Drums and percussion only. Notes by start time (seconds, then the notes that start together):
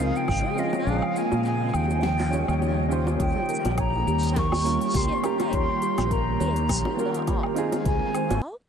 0.00 shaker
0.16 shaker
0.28 kick, high bongo, low woodblock, shaker
0.58 shaker
0.73 high bongo, shaker
0.87 shaker
1.02 low woodblock
1.16 shaker
1.32 high bongo, shaker
1.45 shaker
1.74 low woodblock, shaker
1.90 shaker
2.03 snare, shaker
2.20 high bongo
2.33 shaker
2.48 low woodblock, shaker
2.62 high bongo, shaker
2.91 shaker
3.07 high bongo, shaker
3.20 kick, closed hi-hat, shaker
3.49 closed hi-hat, shaker
3.65 closed hi-hat, high bongo, shaker
3.78 kick, closed hi-hat, low woodblock, shaker
4.08 shaker
4.23 closed hi-hat, shaker
4.36 kick, snare, closed hi-hat, shaker
4.52 high bongo, low woodblock
4.66 shaker
4.81 closed hi-hat, shaker
4.94 kick, closed hi-hat, high bongo, shaker
5.24 closed hi-hat, low woodblock, shaker
5.40 closed hi-hat, high bongo, shaker
5.53 kick, closed hi-hat, shaker
5.82 closed hi-hat, shaker
5.98 closed hi-hat, high bongo, low woodblock, shaker
6.11 kick, closed hi-hat, shaker
6.40 high bongo, shaker
6.56 closed hi-hat, shaker
6.69 kick, snare, closed hi-hat, low woodblock, shaker
6.85 high bongo
6.99 shaker
7.14 closed hi-hat, shaker
7.27 kick, closed hi-hat, high bongo, shaker
7.43 low woodblock
7.56 closed hi-hat, shaker
7.72 closed hi-hat, high bongo, shaker
7.86 kick, closed hi-hat, shaker
8.15 closed hi-hat, low woodblock, shaker
8.31 closed hi-hat, high bongo, shaker